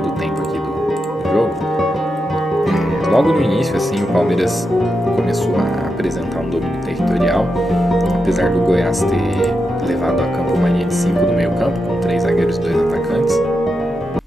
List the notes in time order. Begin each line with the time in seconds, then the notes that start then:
Already playing: D#3 G3 G4
0.03 C#4
0.16 D#3 C#4
0.40 A#4
0.53 D#3
0.77 G#4
0.88 D#3 A#4
1.11 C5
1.25 D#3 C#5
1.46 F4
1.60 D#3 A#4
1.79 C#5
1.94 D#3 C5
2.30 D#3 A#4
2.51 G#4
2.66 E3 G3 C#4 G4 A4
2.89 A#4
3.00 E3 C#5
3.24 B4
3.36 E3 C5
3.60 E4
3.74 C#3 G4
3.95 C3 A#4
4.08 A#2 F3 D4
4.14 G#4
4.34 F4
4.43 A#2
4.49 G4
4.70 F#4
4.80 A#2
4.85 F4
5.06 G4
5.17 A#2
5.22 G#4
5.41 A4
5.54 C3 G3 A#3 D#4 A#4
5.77 D#4
5.90 C3
6.14 D#4
6.25 C3 A#3
6.62 C3
6.86 A#4
6.99 F3 A3 D#4 F4 C5
7.20 D5
7.33 F3 C5
7.56 A#4
7.69 F3 A4
7.91 A#4
8.03 G3 C5
8.26 A3 A4
8.40 A#2 F3 D4 F4 A#4
8.62 F4
8.74 A#2
8.97 G#2 G4
9.11 G2 B3
9.16 F4
9.38 A#4
9.46 A#2
9.69 B2
9.82 C3 C4 D#4 G4 C5
10.08 D5
10.18 C3
10.24 C5
10.47 A#4
10.55 F3
10.59 A4
10.79 F4
10.91 F3 F4
11.16 D5
11.27 A#2 F3 D4 F4
11.52 C5
11.64 F3
11.89 A#4
12.02 F3
12.24 G#4
12.37 F3 G#4
12.61 G4
12.73 D#3 A#3 G#4
12.96 A#4
13.09 A#3
13.30 C#5
13.44 D#3
13.67 D#5
13.80 C#3
14.01 C3
14.14 A#2 F3 D4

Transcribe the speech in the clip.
do tempo aqui do, do jogo, é, logo no início, assim, o Palmeiras começou a apresentar um domínio territorial, apesar do Goiás ter levado a campo uma linha de 5 no meio campo, com três zagueiros e dois atacantes.